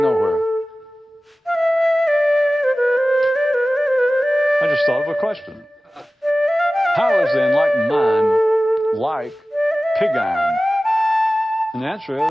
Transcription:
0.00 0.58 A4 medium
1.46 1.56 F5 medium
1.55 2.09 E5 medium
2.07 2.65 D5 medium
2.64 2.75 C5 medium
2.76 2.99 B4 medium
2.97 3.37 C5 medium
3.36 3.55 D5 medium
3.53 3.68 B4 medium
3.67 3.78 C5 medium
3.77 3.89 D5 medium
3.87 4.00 C5 medium
3.98 4.10 B4 medium
4.09 4.24 C5 medium
4.23 5.27 D5 medium
6.23 6.50 D5 medium
6.48 6.61 E5 medium
6.60 6.73 F5 medium
6.73 6.87 G5 medium
6.85 6.97 F5 medium
6.96 7.11 E5 medium
7.10 7.25 D5 medium
7.23 7.27 C5 medium
7.23 7.92 D5 medium
7.90 8.94 A4 medium
9.52 9.73 D5 medium
9.71 9.85 D5 medium
9.71 9.75 E5 medium
9.83 10.15 E5 medium
10.14 10.25 F5 medium
10.23 10.36 G5 medium
10.35 10.52 F5 medium
10.50 10.84 G5 medium
10.84 11.65 A5 medium
12.19 12.29 A5 medium

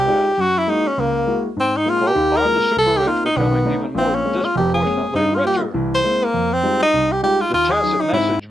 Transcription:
0.00 0.42 G4 medium
0.07 0.26 G#3 medium
0.07 0.26 D#4 medium
0.07 0.26 F4 soft
0.07 0.27 G4 medium
0.38 0.63 F#2 medium
0.38 0.59 F#4 loud
0.58 0.71 E4 medium
0.67 0.86 G#3 medium
0.67 0.86 A#3 soft
0.67 0.89 D#4 medium
0.67 0.86 E4 soft
0.67 0.86 F#4 medium
0.87 1.02 C#4 medium
0.97 1.22 C#2 medium
0.97 1.46 A#3 medium
1.27 1.45 G#3 medium
1.27 1.46 A#3 soft
1.27 1.46 E4 medium
1.27 1.46 F#4 medium
1.56 1.82 G#2 medium
1.56 1.79 C4 medium
1.77 1.91 D#4 medium
1.86 2.05 G#3 medium
1.86 2.05 A#3 soft
1.86 2.05 C4 medium
1.86 2.05 F4 medium
1.86 2.08 F4 medium
2.07 2.38 G4 loud
2.15 2.41 D#2 medium
2.15 2.41 D#3 medium
2.37 2.77 A#4 medium
2.45 2.64 G#3 medium
2.45 2.64 A#3 soft
2.45 2.64 C4 soft
2.45 2.64 F4 medium
2.76 3.01 C2 medium
2.76 2.99 A4 loud
2.98 3.09 G4 loud
3.06 3.24 A#3 medium
3.06 3.24 C4 soft
3.06 3.25 D#4 medium
3.06 3.24 F4 medium
3.26 3.39 D#4 medium
3.36 3.61 B1 medium
3.36 3.61 D#3 medium
3.36 3.84 B3 medium
3.65 3.84 A3 medium
3.65 3.84 B3 soft
3.65 3.84 C#4 soft
3.65 3.84 D#4 medium
3.95 4.20 A#1 medium
3.95 4.20 A#2 medium
3.95 4.16 C4 medium
4.15 4.46 C#4 medium
4.25 4.44 G#3 medium
4.25 4.44 A#3 soft
4.25 4.44 C4 soft
4.25 4.44 C#4 medium
4.45 4.55 F4 medium
4.56 4.80 F1 medium
4.56 4.80 F2 medium
4.56 4.72 G4 medium
4.74 5.12 G#4 medium
4.85 5.03 G#3 medium
4.85 5.03 A#3 soft
4.85 5.04 C4 soft
4.85 5.04 C#4 medium
5.14 5.39 G2 medium
5.14 5.36 D#4 medium
5.35 5.45 F4 medium
5.44 5.63 G3 medium
5.44 5.63 A#3 soft
5.44 5.63 F4 medium
5.44 5.62 G4 medium
5.74 5.99 C2 medium
5.74 5.99 E3 medium
5.95 6.26 C5 medium
6.04 6.23 G#3 medium
6.04 6.23 A#3 soft
6.04 6.23 C4 medium
6.04 6.23 E4 medium
6.24 6.54 A#3 medium
6.34 6.59 F2 medium
6.53 6.82 C4 medium
6.63 6.82 G3 medium
6.63 6.82 G#3 soft
6.63 6.82 D#4 soft
6.63 6.82 F4 medium
6.83 7.13 D#4 loud
6.93 7.18 C2 medium
7.12 7.23 G4 medium
7.23 7.42 G3 medium
7.23 7.42 G#3 medium
7.23 7.42 D#4 soft
7.23 7.42 F4 medium
7.23 7.42 G4 loud
7.41 7.52 F4 medium
7.53 7.78 D#2 medium
7.53 7.73 F4 loud
7.71 8.02 G#4 medium
7.82 8.01 F#3 medium
7.82 8.02 C#4 soft
7.82 8.02 D#4 medium
8.01 8.12 D#4 medium
8.12 8.38 G#2 medium
8.12 8.38 C4 medium
8.12 8.39 E4 medium

